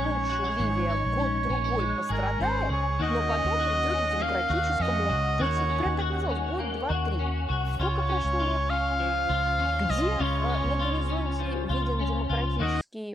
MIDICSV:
0, 0, Header, 1, 4, 480
1, 0, Start_track
1, 0, Tempo, 600000
1, 474, Time_signature, 4, 2, 24, 8
1, 10250, End_track
2, 0, Start_track
2, 0, Title_t, "Oboe"
2, 0, Program_c, 0, 68
2, 0, Note_on_c, 0, 73, 92
2, 1680, Note_off_c, 0, 73, 0
2, 1695, Note_on_c, 0, 70, 63
2, 1908, Note_off_c, 0, 70, 0
2, 1932, Note_on_c, 0, 72, 80
2, 2147, Note_off_c, 0, 72, 0
2, 2173, Note_on_c, 0, 73, 85
2, 2387, Note_off_c, 0, 73, 0
2, 2417, Note_on_c, 0, 75, 119
2, 3379, Note_on_c, 0, 77, 114
2, 3391, Note_off_c, 0, 75, 0
2, 3855, Note_on_c, 0, 75, 105
2, 3867, Note_off_c, 0, 77, 0
2, 4332, Note_on_c, 0, 73, 101
2, 4344, Note_off_c, 0, 75, 0
2, 4803, Note_off_c, 0, 73, 0
2, 6244, Note_on_c, 0, 73, 102
2, 6959, Note_on_c, 0, 77, 127
2, 6971, Note_off_c, 0, 73, 0
2, 7923, Note_on_c, 0, 75, 101
2, 7935, Note_off_c, 0, 77, 0
2, 8167, Note_on_c, 0, 73, 87
2, 8179, Note_off_c, 0, 75, 0
2, 9121, Note_off_c, 0, 73, 0
2, 10091, Note_on_c, 0, 75, 114
2, 10250, Note_off_c, 0, 75, 0
2, 10250, End_track
3, 0, Start_track
3, 0, Title_t, "Clean electric guitar"
3, 0, Program_c, 1, 27
3, 0, Note_on_c, 1, 44, 76
3, 0, Note_on_c, 1, 56, 67
3, 0, Note_on_c, 1, 61, 56
3, 0, Note_on_c, 1, 63, 57
3, 0, Note_on_c, 1, 68, 67
3, 231, Note_off_c, 1, 68, 0
3, 234, Note_on_c, 1, 66, 58
3, 353, Note_off_c, 1, 66, 0
3, 353, Note_on_c, 1, 68, 57
3, 465, Note_off_c, 1, 44, 0
3, 474, Note_on_c, 1, 44, 85
3, 710, Note_off_c, 1, 63, 0
3, 713, Note_on_c, 1, 63, 60
3, 949, Note_off_c, 1, 61, 0
3, 953, Note_on_c, 1, 61, 60
3, 1191, Note_off_c, 1, 63, 0
3, 1194, Note_off_c, 1, 61, 0
3, 1194, Note_on_c, 1, 61, 59
3, 1313, Note_off_c, 1, 61, 0
3, 1313, Note_on_c, 1, 63, 42
3, 1423, Note_off_c, 1, 56, 0
3, 1433, Note_on_c, 1, 56, 62
3, 1663, Note_off_c, 1, 68, 0
3, 1672, Note_on_c, 1, 68, 58
3, 1913, Note_on_c, 1, 61, 60
3, 2144, Note_off_c, 1, 68, 0
3, 2153, Note_on_c, 1, 68, 58
3, 2389, Note_off_c, 1, 56, 0
3, 2392, Note_on_c, 1, 51, 81
3, 2393, Note_off_c, 1, 68, 0
3, 2394, Note_off_c, 1, 44, 0
3, 2396, Note_on_c, 1, 66, 64
3, 2441, Note_off_c, 1, 63, 0
3, 2632, Note_off_c, 1, 61, 0
3, 2632, Note_on_c, 1, 61, 59
3, 2863, Note_off_c, 1, 66, 0
3, 2873, Note_on_c, 1, 66, 70
3, 3112, Note_off_c, 1, 61, 0
3, 3115, Note_on_c, 1, 61, 63
3, 3352, Note_on_c, 1, 58, 71
3, 3583, Note_off_c, 1, 66, 0
3, 3593, Note_on_c, 1, 66, 65
3, 3830, Note_off_c, 1, 61, 0
3, 3834, Note_on_c, 1, 61, 63
3, 4063, Note_off_c, 1, 66, 0
3, 4073, Note_on_c, 1, 66, 65
3, 4302, Note_off_c, 1, 51, 0
3, 4308, Note_off_c, 1, 66, 0
3, 4312, Note_on_c, 1, 51, 78
3, 4317, Note_on_c, 1, 66, 74
3, 4549, Note_off_c, 1, 61, 0
3, 4552, Note_on_c, 1, 61, 61
3, 4781, Note_off_c, 1, 66, 0
3, 4791, Note_on_c, 1, 66, 66
3, 5027, Note_off_c, 1, 61, 0
3, 5030, Note_on_c, 1, 61, 62
3, 5262, Note_off_c, 1, 58, 0
3, 5271, Note_on_c, 1, 58, 75
3, 5502, Note_off_c, 1, 66, 0
3, 5511, Note_on_c, 1, 66, 72
3, 5749, Note_off_c, 1, 61, 0
3, 5752, Note_on_c, 1, 61, 58
3, 5979, Note_off_c, 1, 66, 0
3, 5989, Note_on_c, 1, 66, 62
3, 6232, Note_off_c, 1, 66, 0
3, 6233, Note_off_c, 1, 51, 0
3, 6236, Note_on_c, 1, 65, 74
3, 6281, Note_off_c, 1, 58, 0
3, 6468, Note_off_c, 1, 61, 0
3, 6471, Note_on_c, 1, 61, 63
3, 6705, Note_off_c, 1, 65, 0
3, 6714, Note_on_c, 1, 65, 69
3, 6949, Note_off_c, 1, 61, 0
3, 6952, Note_on_c, 1, 61, 61
3, 7193, Note_on_c, 1, 53, 77
3, 7423, Note_off_c, 1, 65, 0
3, 7433, Note_on_c, 1, 65, 64
3, 7668, Note_off_c, 1, 61, 0
3, 7671, Note_on_c, 1, 61, 63
3, 7903, Note_off_c, 1, 65, 0
3, 7912, Note_on_c, 1, 65, 65
3, 8147, Note_off_c, 1, 65, 0
3, 8152, Note_on_c, 1, 49, 84
3, 8157, Note_on_c, 1, 65, 79
3, 8390, Note_off_c, 1, 61, 0
3, 8393, Note_on_c, 1, 61, 59
3, 8624, Note_off_c, 1, 65, 0
3, 8634, Note_on_c, 1, 65, 71
3, 8868, Note_off_c, 1, 61, 0
3, 8872, Note_on_c, 1, 61, 64
3, 9103, Note_off_c, 1, 53, 0
3, 9113, Note_on_c, 1, 53, 70
3, 9343, Note_off_c, 1, 65, 0
3, 9352, Note_on_c, 1, 65, 66
3, 9592, Note_off_c, 1, 61, 0
3, 9595, Note_on_c, 1, 61, 60
3, 9827, Note_off_c, 1, 65, 0
3, 9836, Note_on_c, 1, 65, 63
3, 10071, Note_off_c, 1, 53, 0
3, 10073, Note_off_c, 1, 49, 0
3, 10074, Note_on_c, 1, 51, 89
3, 10075, Note_off_c, 1, 65, 0
3, 10079, Note_on_c, 1, 66, 66
3, 10250, Note_off_c, 1, 51, 0
3, 10250, Note_off_c, 1, 61, 0
3, 10250, Note_off_c, 1, 66, 0
3, 10250, End_track
4, 0, Start_track
4, 0, Title_t, "Fingered electric bass"
4, 0, Program_c, 2, 33
4, 0, Note_on_c, 2, 34, 83
4, 444, Note_off_c, 2, 34, 0
4, 475, Note_on_c, 2, 32, 114
4, 816, Note_off_c, 2, 32, 0
4, 834, Note_on_c, 2, 34, 79
4, 1176, Note_off_c, 2, 34, 0
4, 1195, Note_on_c, 2, 34, 83
4, 1537, Note_off_c, 2, 34, 0
4, 1677, Note_on_c, 2, 32, 85
4, 1903, Note_off_c, 2, 32, 0
4, 1916, Note_on_c, 2, 32, 81
4, 2143, Note_off_c, 2, 32, 0
4, 2158, Note_on_c, 2, 37, 89
4, 2384, Note_off_c, 2, 37, 0
4, 2395, Note_on_c, 2, 39, 100
4, 2736, Note_off_c, 2, 39, 0
4, 2755, Note_on_c, 2, 39, 90
4, 3562, Note_off_c, 2, 39, 0
4, 3596, Note_on_c, 2, 39, 81
4, 3823, Note_off_c, 2, 39, 0
4, 3835, Note_on_c, 2, 41, 96
4, 4074, Note_on_c, 2, 37, 87
4, 4086, Note_off_c, 2, 41, 0
4, 4302, Note_off_c, 2, 37, 0
4, 4317, Note_on_c, 2, 39, 100
4, 4658, Note_off_c, 2, 39, 0
4, 4678, Note_on_c, 2, 39, 83
4, 5484, Note_off_c, 2, 39, 0
4, 5517, Note_on_c, 2, 39, 95
4, 5971, Note_off_c, 2, 39, 0
4, 5996, Note_on_c, 2, 36, 93
4, 6223, Note_off_c, 2, 36, 0
4, 6232, Note_on_c, 2, 37, 111
4, 6575, Note_off_c, 2, 37, 0
4, 6594, Note_on_c, 2, 37, 94
4, 7402, Note_off_c, 2, 37, 0
4, 7433, Note_on_c, 2, 37, 81
4, 7674, Note_off_c, 2, 37, 0
4, 7674, Note_on_c, 2, 39, 90
4, 7902, Note_off_c, 2, 39, 0
4, 7916, Note_on_c, 2, 36, 88
4, 8143, Note_off_c, 2, 36, 0
4, 8156, Note_on_c, 2, 37, 98
4, 8497, Note_off_c, 2, 37, 0
4, 8514, Note_on_c, 2, 37, 93
4, 9322, Note_off_c, 2, 37, 0
4, 9354, Note_on_c, 2, 37, 93
4, 9810, Note_off_c, 2, 37, 0
4, 9835, Note_on_c, 2, 37, 76
4, 10063, Note_off_c, 2, 37, 0
4, 10075, Note_on_c, 2, 39, 103
4, 10250, Note_off_c, 2, 39, 0
4, 10250, End_track
0, 0, End_of_file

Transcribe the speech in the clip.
лучше Ливия год-другой пострадает, но потом придет к демократическому пути. Прям так называлось, год, два, три. Сколько прошло лет? Где э, на горизонте виден демократический